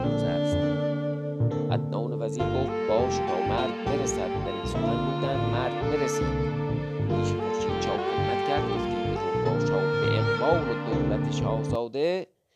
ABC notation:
X:1
M:4/4
L:1/16
Q:"Swing 16ths" 1/4=102
K:Gm
V:1 name="Tenor saxophone"
D12 z4 | F2 A2 G2 G2 F2 G4 F2 | F4 F3 A6- A z2 | F2 A2 G2 G4- G F3 A2 |
B12 z4 |]
V:2 name="String section"
z16 | [G,B,FA]16 | [B,DA]16 | [G,B,FA]16 |
[B,CD]16 |]
V:3 name="FM electric piano"
[D,B,C_A=A]4 [D,B,CA]4- [D,B,CA] z [D,B,CA]4- [D,B,CA] z | [G,B,FA]6 z4 [G,B,FA]4- [G,B,FA] z | [D,B,CA]6 z4 [D,B,CA]4- [D,B,CA] z | [G,B,F_A=A]6 z4 [G,B,FA]4- [G,B,FA] z |
[D,B,Ca]6 z4 [D,B,CA]4- [D,B,CA] z |]
V:4 name="Analog synth bass" clef=bass
B,,,2 z F,, z4 z B,, z B,, z4 | G,,,2 z F,,, F,,,2 z G,,, z2 B,,,2 G,,, G,,, z =B,,, | B,,,2 z A,,, A,,,2 z B,,, z2 C,,2 B,,, B,,, z _A,,, | G,,,2 z F,,, F,,,2 z G,,, z2 B,,,2 G,,, G,,, z =B,,, |
B,,,2 z A,,, A,,,2 z B,,, z2 C,,2 B,,, B,,, z _A,,, |]